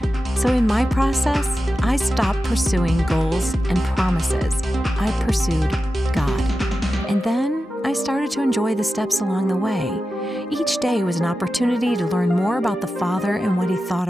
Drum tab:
HH |xxoxxxoxxxoxxxox|xxoxxxoxxxoxxxox|xxoxxxoxxxoxxxox|xxoxxxoxxxoxxxox|
CP |-x--x-------x---|----x-------x---|-x--x-------x---|----x-------x---|
SD |----------------|----------------|----------------|--------oo-ooooo|
BD |o---o---o---o---|o---o---o-o-o---|o---o---o---o---|o---o---o-o-o---|

HH |----------------|----------------|----------------|----------------|
CP |----------------|----------------|----------------|----------------|
SD |----------------|----------------|----------------|----------------|
BD |----------------|----------------|----------------|----------------|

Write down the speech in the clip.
So, in my process, I stopped pursuing goals and promises. I pursued God. And then I started to enjoy the steps along the way. Each day was an opportunity to learn more about the Father and what He thought